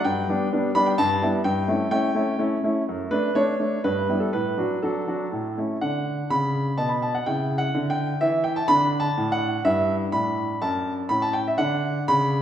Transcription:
grand piano
0.04 G2 G5
0.29 G3 B3 D4
0.53 G3 B3 D4
0.75 G3 B3 D4 B5
0.86 G5
0.98 G2 A5
1.22 G3 B3 E4
1.44 G2 G5
1.68 A3 C#4 E4
1.91 A3 C#4 E4 G5
2.15 A3 C#4 E4
2.39 A3 C#4 E4
2.63 A3 C#4 E4
2.89 F#2
3.11 A3 D4 B4
3.35 A3 D4 C#5
3.59 A3 D4
3.84 G2 B4
4.09 G3 B3 E4
4.20 A4
4.33 A2 B4
4.57 F#3 D4 F#4
4.82 F#3 D4 F#4 A4
5.07 F#3 D4 F#4
5.32 A2
5.58 A3 C#4 E4
5.81 D3 D4 F#5
6.30 C#3 B5
6.78 B2 A5
6.89 B5
7.02 A5
7.15 F#5
7.26 C#3 E4 G5
7.58 F#5
7.74 D3
7.90 G5
8.21 E3 E5
8.44 G5
8.56 A5
8.68 D3 D4 B5
9.00 A5
9.17 A2
9.32 F#5
9.65 G2 E4 E5
10.12 A2 D4 B5
10.62 F#2 A5
11.09 A2 C#4 B5
11.22 A5
11.33 G5
11.48 E5
11.58 D3 D4 F#5
12.08 C#3 B5

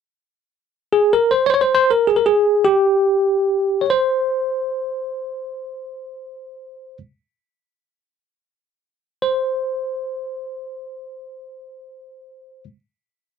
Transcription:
tine electric piano
0.93 G#4
1.13 A#4
1.31 C5
1.46 C5 C#5
1.54 C#5
1.61 C5
1.75 C5
1.90 A#4
2.07 G#4
2.16 A#4
2.26 G#4
2.65 G4
3.81 C#5
3.90 C5
9.22 C5

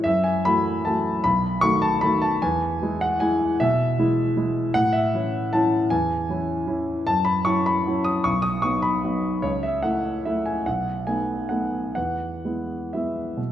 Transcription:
grand piano
0.04 F#2 E5
0.24 G#5
0.45 E3 A3 F#4 B5
0.85 E3 A3 F#4 A5
1.24 B1 B5
1.61 D#3 A3 F#4 C#6
1.82 A5
2.01 D#3 A3 F#4 B5
2.22 A5
2.42 E2 G#5
2.82 E3 G#3 E4
3.01 F#5
3.20 E3 G#3 E4 G#5
3.60 B2 E5
3.98 E3 G#3 E4
4.36 E3 G#3 E4
4.74 A2 F#5
4.93 E5
5.14 E3 C#4 E4
5.53 E3 C#4 E4 A5
5.90 E2 G#5
6.29 E3 C#4 E4
6.67 E3 C#4 E4
7.07 F#2 A5
7.25 B5
7.45 F#3 C#4 E4 C#6
7.66 B5
7.87 F#3 C#4 E4
8.04 D#6
8.24 B1 C#6
8.42 D#6
8.62 F#3 B3 D#4 C#6
8.82 B5
9.04 F#3 B3 D#4
9.42 C#2 C#5
9.63 E5
9.83 A3 E4 F#5
10.25 A3 E4 E5
10.46 G#5
10.66 B1 F#5
11.07 A3 B3 D#4 G#5
11.49 A3 B3 D#4 F#5
11.95 E2 F#5
12.45 G#3 B3 E4
12.93 G#3 B3 E4 E5
13.37 B2

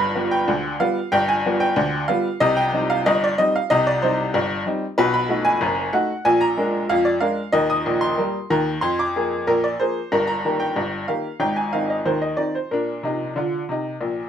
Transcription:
upright piano
Already playing: G1 G2
0.00 B5
0.15 G3 B3 F4
0.31 G5
0.48 D2 D3
0.80 G3 B3 F4 F5
1.12 G1 G2 G5
1.28 G#5
1.46 G3 B3 F4
1.60 G5
1.76 D2 D3
2.08 G3 B3 F4 F5
2.40 C2 C3 D#5
2.57 G5
2.73 G3 C4 D#4
2.90 F5
3.06 G1 G2 D#5
3.24 D5
3.38 G3 C4 D#4 D#5
3.56 F5
3.70 C2 C3 D#5
3.87 D5
4.02 G3 C4 D#4 C5
4.34 G1 G2
4.66 G3 C4 D#4
4.98 B1 B2 B4
5.14 B5
5.29 A3 D#4 F#4
5.45 G#5
5.61 F#1 F#2
5.93 A3 D#4 F#4 F#5
6.25 A#1 A#2 G#5
6.41 A#5
6.57 G#3 D4 A#4
6.89 F2 F3 F5
7.05 D5
7.21 G#3 D4 A#4 F5
7.52 D#2 D#3 D#5
7.70 D#6
7.86 A#1 A#2
8.01 C6
8.18 G3 A#3 A#4
8.50 D#2 D#3 A#5
8.81 F2 F3 C6
8.99 D6
9.16 F3 A#3 G#4
9.47 A#1 A#2 A#4
9.64 D5
9.80 F3 A#3 G#4 C5
10.12 G1 G2 A#4
10.27 A#5
10.45 D#3 A#3 G4
10.60 G5
10.76 G1 G2
11.08 D#3 A#3 G4 F5
11.40 G#1 G#2 G5
11.56 G#5
11.73 D#3 C4 D#4 F5
11.90 D#5
12.06 D#2 D#3 C5
12.22 D#5
12.37 D#3 C4 D#4 D5
12.55 C5
12.71 A#2 D4 A#4
13.03 C3 D#4
13.36 D3 F4
13.69 C3 D#4
14.01 A#1 A#2

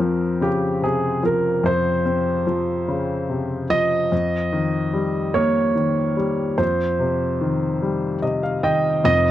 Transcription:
grand piano
Already playing: F2 C4 A#4
0.00 F3
0.41 C#3 G4
0.82 C3 G#4
1.23 F3 A#4
1.64 F2 C5
2.06 C4
2.47 F3
2.88 C#3
3.29 C3
3.70 F3 D#5
4.12 F2
4.53 D#3
4.93 G3
5.34 A#3 C#5
5.75 D#3
6.17 G3
6.58 F2 C5
6.99 C3
7.41 D#3
7.82 G3
8.22 C3 D#5
8.43 F5
8.63 D#3 D#5 G5
9.04 F1 F2 D#5

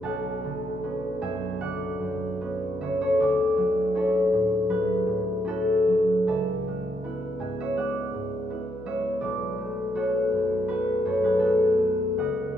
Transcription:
harp
Already playing: B3 C#4 B4
0.03 B1 F#5 A5
0.44 D3
0.83 B3 C#4
1.21 F#2 E5 G#5
1.60 D3 D5 F#5
2.00 F#2
2.41 B3 C#4
2.81 D3 C#5 E5
3.01 A4 C#5
3.20 D2 A4 D5
3.57 F#3
3.95 C#4 E4 A4 C#5
4.33 A2
4.69 F#3 G#4 B4
5.06 A2
5.45 C#4 E4 F#4 A4
5.88 F#3
6.27 C#2 E5 A5
6.67 G#3
7.04 B3 E4
7.39 G#2 E5 G#5
7.60 C#5 E5
7.77 G#3 D5 F#5
8.14 G#2
8.50 B3 E4
8.86 G#3 C#5 E5
9.21 B1 B4 D5
9.58 A3
9.95 B3 F#4 A4 C#5
10.31 F#2
10.68 A3 F#4 B4
11.05 F#2 A4 C#5
11.24 G#4 B4
11.39 B3 F#4 A4
11.78 A3
12.18 C#2 D#5 F#5

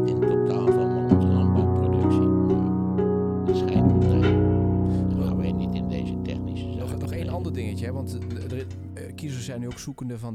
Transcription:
felt piano
Already playing: B2 F#3 D#4 F#4
0.22 G#4
0.67 F#4
1.11 F#2
1.57 F#3
2.03 D#4
2.50 F#4
2.98 G#4
3.48 F#4
3.75 B1
3.85 F#2
3.95 F#3
4.04 B3
4.14 D#4
4.24 G#4

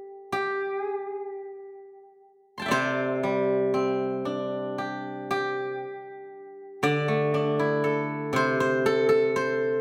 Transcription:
guzheng
Already playing: G4
0.32 G4
0.82 G#4
0.95 G4
1.10 G#4
1.23 G4
2.58 A5 C6
2.62 E5 G5
2.68 C3 C5 D5
3.23 G3
3.74 C4
4.25 D4
4.78 G4
5.31 G4
6.83 D3 D5
7.08 A3
7.34 D4 D#5
7.50 D5
7.59 E4
7.65 D#5
7.79 D5
7.84 A4
8.33 C3 C5
8.60 C5
8.86 A4
9.09 A4
9.36 C5

